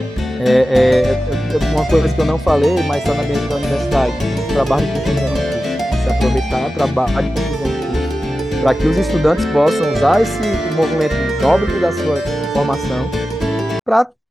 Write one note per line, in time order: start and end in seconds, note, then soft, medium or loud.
0.16 0.63 D2 loud
0.16 0.36 D3 medium
0.16 0.36 A3 medium
0.16 0.36 C4 medium
0.16 0.36 F#4 medium
0.16 0.36 A4 medium
0.46 0.56 D3 medium
0.46 0.56 A3 medium
0.46 0.56 C4 medium
0.46 0.56 F#4 medium
0.46 0.57 A4 medium
0.75 0.98 G1 medium
0.75 0.93 D3 medium
0.75 0.93 F3 medium
0.75 0.94 A#3 medium
0.75 0.94 D4 medium
0.75 0.94 G4 medium
0.75 0.91 F5 medium
0.92 0.99 D5 loud
1.02 1.27 G1 medium
1.02 1.14 D3 medium
1.02 1.14 F3 medium
1.02 1.14 A#3 medium
1.02 1.14 D4 medium
1.02 1.14 G4 medium
1.32 1.57 A1 medium
1.32 1.51 D3 medium
1.32 1.51 F3 medium
1.32 1.51 A#3 medium
1.32 1.51 D4 medium
1.32 1.51 G4 medium
1.50 1.61 C5 medium
1.61 1.85 A#1 medium
1.61 1.71 D3 medium
1.61 1.71 F3 medium
1.61 1.71 A#3 medium
1.61 1.71 D4 medium
1.61 1.71 G4 medium
1.61 1.77 E5 medium
1.77 1.89 F5 loud
1.89 2.35 C2 medium
1.89 2.08 C3 medium
1.89 2.09 G3 medium
1.89 2.09 A#3 medium
1.89 2.09 D#4 medium
1.89 2.09 G4 medium
1.89 1.99 D#5 medium
2.19 2.29 C3 medium
2.19 2.29 G3 medium
2.19 2.29 A#3 medium
2.19 2.29 D#4 medium
2.19 2.29 G4 medium
2.47 2.93 F2 loud
2.47 2.66 F3 medium
2.47 2.66 C4 medium
2.47 2.67 D#4 medium
2.47 2.67 A4 medium
2.63 2.76 A#5 medium
2.76 2.86 F3 medium
2.76 2.87 C4 medium
2.76 2.87 D#4 medium
2.76 2.87 A4 medium
2.76 2.92 G5 medium
2.93 3.05 E5 medium
3.04 3.50 A#1 medium
3.04 3.24 D3 medium
3.04 3.24 F3 medium
3.04 3.24 A#3 medium
3.04 3.24 D4 medium
3.04 3.24 A4 medium
3.04 3.21 F5 loud
3.23 3.35 E5 medium
3.34 3.44 D3 medium
3.34 3.44 F3 medium
3.34 3.44 A#3 medium
3.34 3.45 D4 medium
3.34 3.45 A4 medium
3.34 3.50 D5 medium
3.50 3.63 C5 medium
3.63 3.87 C2 medium
3.63 3.81 D3 medium
3.63 3.82 F3 medium
3.63 3.82 A#3 medium
3.63 3.82 D4 medium
3.63 3.82 A4 medium
3.63 3.78 D5 loud
3.80 3.91 F4 medium
3.91 4.16 A#1 medium
3.91 4.01 D3 medium
3.91 4.01 F3 medium
3.91 4.02 A#3 medium
3.91 4.02 D4 medium
3.91 4.08 A4 medium
3.91 4.02 A4 medium
4.08 4.20 C5 medium
4.20 4.43 A1 medium
4.20 4.39 E3 medium
4.20 4.39 G3 medium
4.20 4.39 C#4 medium
4.20 4.39 E4 medium
4.20 4.39 A4 medium
4.20 4.36 C#5 loud
4.37 4.49 A#4 medium
4.49 4.73 A1 medium
4.49 4.59 E3 medium
4.49 4.59 G3 medium
4.49 4.59 C#4 medium
4.49 4.59 E4 medium
4.49 4.65 A4 medium
4.49 4.59 A4 medium
4.66 4.78 G#4 loud
4.77 5.02 A#1 medium
4.77 4.96 E3 medium
4.77 4.96 G3 medium
4.77 4.96 C#4 medium
4.77 4.97 E4 medium
4.77 4.94 G4 medium
4.77 4.97 A4 medium
4.95 5.07 A#4 medium
5.05 5.30 C#2 loud
5.05 5.16 E3 medium
5.05 5.16 G3 medium
5.05 5.16 C#4 medium
5.05 5.16 E4 medium
5.05 5.17 A4 medium
5.05 5.16 C#5 loud
5.17 5.27 E5 loud
5.27 5.35 D5 medium
5.34 5.80 D2 medium
5.34 5.54 D3 medium
5.34 5.54 F3 medium
5.34 5.54 C4 medium
5.34 5.54 D4 medium
5.34 5.54 A4 medium
5.34 5.51 C5 loud
5.52 5.64 D5 medium
5.63 5.74 D3 medium
5.63 5.74 F3 medium
5.63 5.74 C4 medium
5.63 5.74 D4 medium
5.63 5.74 A4 medium
5.63 5.79 E5 medium
5.79 5.91 F5 loud
5.92 6.38 B1 loud
5.92 6.10 B2 medium
5.92 6.11 F#3 medium
5.92 6.11 A3 medium
5.92 6.11 D#4 medium
5.92 6.11 F#4 medium
5.92 6.08 D#5 medium
6.09 6.21 F5 loud
6.20 6.31 B2 medium
6.20 6.31 F#3 medium
6.20 6.31 A3 medium
6.20 6.31 D#4 loud
6.20 6.31 F#4 medium
6.20 6.37 G#5 loud
6.37 7.03 G5 loud
6.50 6.95 E2 medium
6.50 6.69 E3 medium
6.50 6.69 A#3 medium
6.50 6.69 D4 medium
6.50 6.69 G4 medium
6.79 6.89 E3 medium
6.79 6.89 A#3 medium
6.79 6.89 D4 medium
6.79 6.89 G4 medium
7.07 7.53 A1 loud
7.07 7.26 E3 medium
7.07 7.26 G3 medium
7.07 7.26 C#4 medium
7.07 7.26 E4 medium
7.07 7.26 A4 medium
7.36 7.46 E3 medium
7.36 7.46 G3 medium
7.36 7.46 C#4 medium
7.36 7.46 E4 medium
7.36 7.46 A4 medium
7.36 7.53 A#4 loud
7.53 7.65 A4 medium
7.64 7.87 D2 medium
7.64 7.84 D3 medium
7.64 7.84 F3 medium
7.64 7.95 C4 medium
7.64 7.84 C4 medium
7.64 7.84 D4 medium
7.64 7.81 G4 medium
7.64 7.84 A4 medium
7.82 8.10 F4 medium
7.93 8.17 D2 medium
7.93 8.04 D3 medium
7.93 8.04 F3 medium
7.93 8.04 C4 medium
7.93 8.81 D4 medium
7.93 8.04 D4 medium
7.93 8.04 A4 medium
8.10 8.37 G4 medium
8.22 8.47 C2 medium
8.22 8.41 D3 medium
8.22 8.41 F3 medium
8.22 8.41 C4 medium
8.22 8.41 D4 medium
8.22 8.41 A4 medium
8.39 8.66 A4 medium
8.51 8.75 A#1 medium
8.51 8.61 D3 medium
8.51 8.61 F3 medium
8.51 8.61 C4 medium
8.51 8.61 D4 medium
8.51 8.62 A4 medium
8.68 8.97 C5 medium
8.79 9.25 A1 medium
8.79 8.98 D#3 medium
8.79 8.98 G3 medium
8.79 8.99 C4 medium
8.79 9.38 D#4 medium
8.79 8.99 G4 medium
8.79 8.99 A4 medium
8.97 9.02 D5 medium
9.09 9.19 D#3 medium
9.09 9.19 G3 medium
9.09 9.19 C4 medium
9.09 9.19 G4 medium
9.09 9.19 A4 medium
9.09 9.51 C5 medium
9.37 9.83 D2 medium
9.37 9.56 D3 medium
9.37 9.57 A3 medium
9.37 9.57 C4 medium
9.37 9.57 F#4 medium
9.37 9.96 A4 loud
9.37 9.57 A4 medium
9.66 9.76 D3 medium
9.66 9.77 A3 medium
9.66 9.77 C4 medium
9.66 9.77 F#4 medium
9.66 9.77 A4 medium
9.66 9.84 C5 medium
9.83 9.95 D5 medium
9.94 10.41 G1 medium
9.94 10.14 D3 medium
9.94 10.14 F3 medium
9.94 10.14 A#3 medium
9.94 10.14 D4 medium
9.94 10.24 G4 medium
9.94 10.14 G4 medium
9.94 10.01 E5 medium
10.14 10.42 F5 medium
10.23 10.34 D3 medium
10.23 10.34 F3 medium
10.23 10.35 A#3 medium
10.23 10.35 D4 medium
10.23 11.08 F4 medium
10.23 10.35 G4 medium
10.43 10.68 E5 loud
10.52 10.99 D2 medium
10.52 10.71 D3 medium
10.52 10.71 F3 medium
10.52 10.72 A#3 medium
10.52 10.72 D4 medium
10.52 10.72 G4 medium
10.71 11.00 D5 medium
10.82 10.92 D3 medium
10.82 10.92 F3 medium
10.82 10.92 A#3 medium
10.82 10.92 D4 medium
10.82 10.92 G4 medium
11.01 11.26 C5 medium
11.09 11.56 C2 medium
11.09 11.29 C3 medium
11.09 11.29 G3 medium
11.09 11.29 A#3 medium
11.09 11.29 D#4 medium
11.09 11.30 G4 medium
11.09 11.40 A#4 medium
11.29 11.39 A#4 medium
11.39 11.49 C3 medium
11.39 11.50 G3 medium
11.39 11.50 A#3 medium
11.39 11.50 D#4 medium
11.39 11.50 G4 medium
11.39 11.56 A4 medium
11.39 11.83 C5 medium
11.55 11.67 G4 medium
11.67 12.14 F2 medium
11.67 11.87 F3 medium
11.67 11.87 C4 medium
11.67 11.87 D#4 medium
11.67 12.10 F4 loud
11.67 11.87 A4 medium
11.97 12.07 F3 medium
11.97 12.07 C4 medium
11.97 12.07 D#4 medium
11.97 12.08 A4 medium
11.97 12.15 D5 medium
12.15 12.27 C5 medium
12.25 12.48 A#1 medium
12.25 12.44 D3 medium
12.25 12.44 F3 medium
12.25 12.44 A#3 medium
12.25 13.10 D4 medium
12.25 12.45 D4 medium
12.25 12.45 A4 medium
12.25 12.43 A#4 medium
12.43 12.69 A4 medium
12.54 12.79 D2 medium
12.54 12.65 D3 medium
12.54 12.65 F3 medium
12.54 12.65 A#3 medium
12.54 12.65 D4 medium
12.54 12.65 A4 medium
12.73 12.99 A#4 medium
12.83 13.08 C2 medium
12.83 13.02 D3 medium
12.83 13.02 F3 medium
12.83 13.02 A#3 medium
12.83 13.02 D4 medium
12.83 13.02 A4 medium
13.12 13.36 A#1 medium
13.12 13.22 D3 medium
13.12 13.22 F3 medium
13.12 13.23 A#3 medium
13.12 13.23 D4 medium
13.12 13.23 A4 medium
13.12 13.28 C5 medium
13.30 13.35 A#4 medium
13.40 13.79 A1 medium
13.40 13.59 E3 medium
13.40 13.59 G3 medium
13.40 13.60 C#4 medium
13.40 13.79 E4 medium
13.40 13.60 E4 medium
13.40 13.60 A4 medium
13.40 13.58 A4 medium
13.59 13.79 G4 medium
13.69 13.79 E3 medium
13.69 13.79 G3 medium
13.69 13.79 C#4 medium
13.69 13.79 E4 medium
13.69 13.79 A4 medium